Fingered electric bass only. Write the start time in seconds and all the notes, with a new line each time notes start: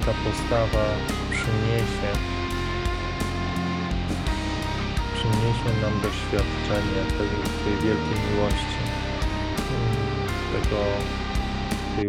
0.03 C1
0.38 C1
0.73 C1
1.09 C1
1.44 C2
1.80 C1
2.15 F1
2.50 F1
2.85 F1
3.20 F1
3.56 F2
3.92 F1
4.27 C1
4.61 C1
4.97 C1
5.33 C1
5.67 C2
6.03 C1
6.39 D#1
6.73 D#1
7.09 D#1
7.44 D#1
7.79 D#2
8.15 D1
8.51 C1
8.86 C1
9.22 C1
9.57 C1
9.92 C2
10.29 C1
10.64 C1
10.99 C1
11.35 C1
11.71 C1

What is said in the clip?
ta postawa przyniesie przyniesie nam doświadczenie tej Twojej wielkiej miłości, mm, tego, tej